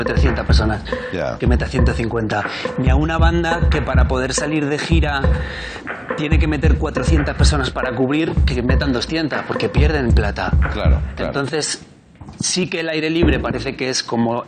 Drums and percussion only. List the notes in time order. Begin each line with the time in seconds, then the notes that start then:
0.06 cross-stick, closed hi-hat
0.17 kick
0.27 clap, closed hi-hat
0.49 kick
0.60 closed hi-hat
0.82 closed hi-hat
0.92 cross-stick
1.03 closed hi-hat
1.10 closed hi-hat
1.18 closed hi-hat
1.46 kick, closed hi-hat
1.79 kick, cross-stick, closed hi-hat
2.00 closed hi-hat
2.32 closed hi-hat
2.43 clap
2.54 closed hi-hat
2.65 cross-stick
2.87 kick, closed hi-hat
3.19 kick, closed hi-hat
3.51 cross-stick, closed hi-hat
3.62 kick
3.73 clap, closed hi-hat
3.95 kick
4.05 closed hi-hat
4.27 closed hi-hat
4.38 cross-stick
4.49 closed hi-hat
4.56 closed hi-hat
4.63 closed hi-hat
4.91 kick, closed hi-hat
5.24 kick, cross-stick, closed hi-hat
5.46 closed hi-hat
5.78 closed hi-hat
5.89 clap
6.00 closed hi-hat
6.10 cross-stick, clap, open hi-hat
6.32 kick, closed hi-hat
6.64 kick, closed hi-hat
6.97 cross-stick, closed hi-hat
7.08 kick
7.18 clap, closed hi-hat
7.40 kick
7.50 closed hi-hat
7.72 closed hi-hat
7.83 cross-stick
7.94 closed hi-hat
8.01 closed hi-hat
8.08 closed hi-hat
8.37 kick, closed hi-hat
8.69 kick, cross-stick, closed hi-hat
8.91 closed hi-hat
9.23 closed hi-hat
9.34 clap
9.45 closed hi-hat
9.56 cross-stick
9.77 kick, closed hi-hat
10.09 kick, closed hi-hat
10.43 closed hi-hat
10.53 kick
10.63 clap, closed hi-hat
10.85 kick
10.96 closed hi-hat
11.18 closed hi-hat
11.39 closed hi-hat
11.46 closed hi-hat
11.54 closed hi-hat
11.82 closed hi-hat
12.15 closed hi-hat
13.23 kick, snare, crash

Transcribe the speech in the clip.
de 300 personas Ya. que meta 150, ni a una banda que para poder salir de gira tiene que meter 400 personas para cubrir, que metan 200, porque pierden plata. Claro, claro. Entonces, sí que el aire libre parece que es como